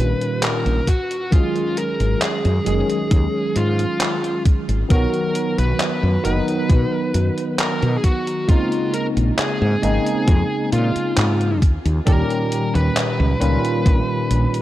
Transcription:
0.00 0.12 A#1 medium
0.00 0.85 A#2 medium
0.00 0.84 D#3 medium
0.00 0.84 G3 medium
0.00 0.85 C#4 medium
0.00 0.86 F4 medium
0.00 0.43 B4 loud
0.21 closed hi-hat soft
0.43 0.89 A#4 loud
0.43 clap loud
0.43 closed hi-hat medium
0.66 0.79 A#1 medium
0.66 closed hi-hat soft
0.87 1.33 F#4 medium
0.87 kick medium
0.87 closed hi-hat medium
1.11 closed hi-hat soft
1.31 2.61 D#3 medium
1.31 2.61 F#3 medium
1.31 2.61 G#3 medium
1.31 2.62 C#4 medium
1.31 1.79 F4 medium
1.31 2.62 G#4 medium
1.31 kick loud
1.31 closed hi-hat medium
1.56 closed hi-hat soft
1.77 2.22 A#4 medium
1.77 closed hi-hat medium
2.00 2.14 G#1 medium
2.00 closed hi-hat soft
2.22 2.66 G#4 medium
2.22 clap loud
2.22 closed hi-hat medium
2.45 2.58 F#2 medium
2.45 closed hi-hat soft
2.65 2.81 F#1 medium
2.65 4.84 D#3 medium
2.65 4.85 F#3 medium
2.65 4.85 G#3 medium
2.65 4.85 C#4 medium
2.65 3.59 G#4 medium
2.65 4.86 G#4 medium
2.65 closed hi-hat medium
2.90 closed hi-hat soft
3.11 3.26 D#2 loud
3.11 kick loud
3.11 closed hi-hat medium
3.56 3.85 G#2 medium
3.56 4.42 F4 medium
3.56 closed hi-hat medium
3.79 closed hi-hat soft
4.01 clap loud
4.01 closed hi-hat medium
4.24 closed hi-hat soft
4.46 kick loud
4.46 closed hi-hat medium
4.69 4.82 G#1 medium
4.69 closed hi-hat soft
4.89 5.05 B1 medium
4.89 6.19 D#3 medium
4.89 6.19 F#3 medium
4.89 6.20 B3 medium
4.89 6.20 F#4 loud
4.89 5.58 A#4 loud
4.89 kick loud
4.89 closed hi-hat medium
5.14 closed hi-hat soft
5.35 closed hi-hat medium
5.58 5.72 B1 medium
5.58 6.24 B4 loud
5.58 closed hi-hat soft
5.80 clap loud
5.80 closed hi-hat medium
6.03 6.17 F#2 medium
6.23 6.39 F#1 medium
6.23 8.43 D#3 medium
6.23 8.43 F#3 medium
6.23 8.44 B3 medium
6.23 8.44 D#4 medium
6.23 7.59 B4 loud
6.23 closed hi-hat medium
6.48 closed hi-hat soft
6.69 6.84 B2 medium
6.69 kick loud
6.69 closed hi-hat medium
7.14 7.29 F#2 medium
7.14 closed hi-hat medium
7.38 closed hi-hat soft
7.59 7.97 A#4 loud
7.59 clap loud
7.59 closed hi-hat medium
7.82 7.96 B2 medium
7.82 closed hi-hat soft
7.98 8.04 G#4 medium
8.04 8.48 F#4 medium
8.04 kick medium
8.04 closed hi-hat medium
8.27 closed hi-hat soft
8.47 9.77 C#3 medium
8.47 9.77 G#3 medium
8.47 9.78 A#3 medium
8.47 9.78 C4 medium
8.47 9.79 D#4 medium
8.47 8.95 F4 medium
8.47 kick loud
8.47 closed hi-hat medium
8.72 closed hi-hat soft
8.94 9.06 A#4 medium
8.94 closed hi-hat medium
9.17 9.30 A#1 medium
9.17 closed hi-hat soft
9.38 9.82 G#4 medium
9.38 clap loud
9.38 closed hi-hat medium
9.62 9.75 G#2 loud
9.82 9.98 G#1 medium
9.82 11.59 C#3 medium
9.82 11.59 G#3 medium
9.82 11.60 A#3 medium
9.82 11.60 C4 medium
9.82 11.60 D#4 medium
9.82 10.69 G#4 medium
9.82 closed hi-hat medium
10.06 closed hi-hat soft
10.28 10.42 F2 loud
10.28 kick loud
10.28 closed hi-hat medium
10.73 10.95 A#2 medium
10.73 11.58 F4 medium
10.73 closed hi-hat medium
10.96 muted fretless electric bass stroke soft
10.96 closed hi-hat soft
11.17 11.62 G#2 loud
11.17 clap loud
11.17 closed hi-hat medium
11.41 closed hi-hat soft
11.62 11.77 D#2 medium
11.62 kick medium
11.62 closed hi-hat medium
11.85 11.99 D#2 loud
11.85 closed hi-hat soft
12.05 12.21 D#2 medium
12.05 13.36 A#2 medium
12.05 13.35 D#3 medium
12.05 13.36 G3 medium
12.05 13.36 C#4 medium
12.05 13.37 G4 loud
12.05 12.74 A#4 loud
12.05 kick loud
12.05 closed hi-hat medium
12.30 closed hi-hat soft
12.52 closed hi-hat medium
12.75 12.88 D#2 medium
12.75 13.40 B4 loud
12.75 closed hi-hat soft
12.97 clap loud
12.97 closed hi-hat medium
13.20 13.33 C#2 loud
13.40 13.56 C#2 medium
13.40 14.61 A#2 medium
13.40 14.61 D#3 medium
13.40 14.61 G3 medium
13.40 14.61 C#4 medium
13.40 14.61 F4 medium
13.40 14.61 B4 loud
13.40 closed hi-hat medium
13.65 closed hi-hat soft
13.86 14.00 A#1 medium
13.86 kick loud
13.86 closed hi-hat medium
14.31 14.45 A#1 medium
14.31 closed hi-hat medium
14.54 closed hi-hat medium

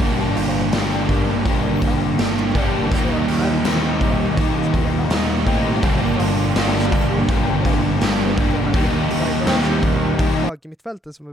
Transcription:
0.00 0.34 G1 medium
0.00 1.09 G2 medium
0.00 1.09 D3 loud
0.00 0.72 G3 medium
0.00 0.73 A#3 loud
0.00 0.73 D4 loud
0.00 0.74 G4 medium
0.00 kick loud
0.00 open hi-hat medium
0.36 0.70 G1 medium
0.36 2.18 F4 medium
0.36 open hi-hat medium
0.72 1.06 G1 medium
0.72 2.17 D3 medium
0.72 1.46 G3 medium
0.72 1.47 A#3 medium
0.72 1.46 D4 medium
0.72 1.47 G4 medium
0.72 snare loud
0.72 open hi-hat medium
1.08 1.43 G1 medium
1.08 1.45 A#3 medium
1.08 kick medium
1.08 open hi-hat medium
1.46 1.79 G1 medium
1.46 2.19 G2 medium
1.46 2.19 D3 medium
1.46 1.85 G3 medium
1.46 1.84 A#3 medium
1.46 1.83 D4 medium
1.46 1.83 G4 loud
1.46 kick loud
1.46 open hi-hat medium
1.82 2.16 G1 medium
1.82 2.58 G3 medium
1.82 2.58 A#3 medium
1.82 2.56 D4 medium
1.82 2.56 G4 medium
1.82 kick medium
1.82 open hi-hat medium
2.17 2.53 G1 medium
2.17 2.89 D3 medium
2.17 2.57 G3 medium
2.17 3.67 A#3 medium
2.17 2.56 A#3 medium
2.17 2.54 D4 medium
2.17 snare loud
2.17 open hi-hat medium
2.55 2.89 G1 medium
2.55 2.92 G3 medium
2.55 2.93 A#3 medium
2.55 2.91 D4 medium
2.55 2.93 G4 medium
2.55 kick medium
2.55 open hi-hat medium
2.91 3.25 D#2 medium
2.91 4.01 D#3 medium
2.91 3.64 G3 medium
2.91 3.65 A#3 medium
2.91 3.65 D#4 loud
2.91 3.66 G4 medium
2.91 kick loud
2.91 open hi-hat medium
3.27 3.62 D#2 medium
3.27 6.19 G4 medium
3.27 open hi-hat medium
3.64 3.98 D#2 medium
3.64 5.10 D#3 medium
3.64 4.38 G3 medium
3.64 4.39 A#3 medium
3.64 5.46 C4 medium
3.64 4.38 D#4 medium
3.64 4.40 G4 medium
3.64 snare loud
3.64 open hi-hat medium
4.01 4.35 D#2 medium
4.01 kick medium
4.01 open hi-hat medium
4.37 4.71 D#3 medium
4.37 5.11 D#3 medium
4.37 5.84 G3 medium
4.37 4.76 A#3 loud
4.37 4.74 D#4 medium
4.37 4.74 G4 loud
4.37 kick loud
4.37 open hi-hat medium
4.74 5.08 D#2 medium
4.74 5.49 A#3 medium
4.74 5.47 D#4 medium
4.74 5.46 G4 medium
4.74 kick medium
4.74 open hi-hat soft
5.09 5.43 D#2 medium
5.09 5.83 D#3 medium
5.09 5.81 D#3 medium
5.09 5.49 G3 medium
5.09 5.48 A#3 medium
5.09 5.45 D#4 medium
5.09 snare loud
5.09 open hi-hat medium
5.46 5.80 A2 medium
5.46 5.84 G3 medium
5.46 5.84 A#3 medium
5.46 5.83 C4 medium
5.46 5.81 D#4 medium
5.46 5.85 G4 medium
5.46 kick medium
5.46 open hi-hat medium
5.83 6.17 G1 medium
5.83 6.92 G2 medium
5.83 6.92 D3 medium
5.83 6.56 G3 medium
5.83 6.57 A#3 loud
5.83 6.56 D4 loud
5.83 6.58 G4 loud
5.83 kick loud
5.83 open hi-hat medium
6.19 6.53 G1 medium
6.19 8.01 F4 medium
6.19 open hi-hat medium
6.55 6.89 G1 medium
6.55 8.01 D3 medium
6.55 7.30 G3 medium
6.55 7.30 A#3 medium
6.55 7.30 D4 medium
6.55 7.31 G4 medium
6.55 snare loud
6.55 open hi-hat medium
6.92 7.26 G1 medium
6.92 7.29 A#3 medium
6.92 kick medium
6.92 open hi-hat medium
7.29 7.62 G1 medium
7.29 8.02 G2 medium
7.29 8.02 D3 medium
7.29 7.67 G3 medium
7.29 7.66 A#3 loud
7.29 7.65 D4 medium
7.29 7.65 G4 loud
7.29 kick loud
7.29 open hi-hat medium
7.65 7.99 G1 medium
7.65 8.39 G3 medium
7.65 8.39 A#3 medium
7.65 8.37 D4 medium
7.65 8.37 G4 medium
7.65 kick medium
7.65 open hi-hat medium
8.01 8.35 G1 medium
8.01 8.72 D3 medium
8.01 8.40 G3 medium
8.01 9.50 A#3 medium
8.01 8.39 A#3 medium
8.01 8.37 D4 medium
8.01 snare loud
8.01 open hi-hat medium
8.37 8.71 G1 medium
8.37 8.74 G3 medium
8.37 8.74 A#3 medium
8.37 8.72 D4 medium
8.37 8.75 G4 medium
8.37 kick medium
8.37 open hi-hat medium
8.74 9.08 D#2 medium
8.74 9.83 D#3 medium
8.74 9.45 G3 loud
8.74 9.45 A#3 loud
8.74 9.46 D#4 medium
8.74 9.47 G4 loud
8.74 kick loud
8.74 open hi-hat medium
9.10 9.44 D#2 medium
9.10 10.49 G4 medium
9.10 open hi-hat medium
9.46 9.80 D#2 medium
9.46 10.49 D#3 medium
9.46 10.18 G3 medium
9.46 10.19 A#3 medium
9.46 10.49 C4 medium
9.46 10.19 D#4 medium
9.46 10.20 G4 medium
9.46 snare loud
9.46 open hi-hat medium
9.83 10.17 D#2 medium
9.83 10.49 A#3 medium
9.83 kick medium
9.83 open hi-hat medium
10.19 10.49 D#3 medium
10.19 10.49 G3 medium
10.19 10.49 A#3 medium
10.19 10.49 D#4 medium
10.19 10.49 G4 medium
10.19 kick loud
10.19 open hi-hat medium

